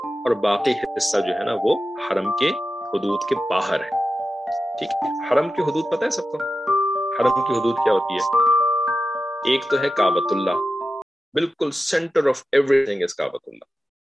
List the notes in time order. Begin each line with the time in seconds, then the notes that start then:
0.03 D4 A5
0.31 D5
0.59 A4 G5
0.87 D5
1.15 A4 F5
1.21 E5
1.28 F5
1.42 D5
1.57 G5
1.70 F4 A5
1.98 D5
2.25 F5 D6
2.53 D5
2.81 F5
3.09 D5 C6
3.36 A#4 A5
3.64 D5
3.92 F5 G5
4.19 D5
4.47 F5
4.74 D5
4.89 G5
5.02 D4 A5
5.29 D5
5.57 A#4 A#5
5.85 D5
6.12 A#4
6.40 D5 F6
6.67 G4 D6
6.95 D5
7.23 G5 C6
7.50 D5
7.77 G5 A#5
8.05 D5
8.20 C6
8.33 A#4 D6
8.40 E6
8.46 D6
8.60 D5
8.88 A#5 G6
9.15 D5
9.42 A#5
9.70 D5 F6
9.97 F4 D6
10.25 D5 A5
10.52 G4 C6
10.81 E5 A#5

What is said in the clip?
اور باقی حصہ جو ہے نا، وہ حرم کے حدود کے باہر ہے ٹھیک ہے؟ حرم کی حدود پتہ ہے سب کو؟ حرم کی حدود کیا ہوتی ہے؟ ایک تو ہے کابت اللہ۔ بالکل centre of everything is کابت اللہ۔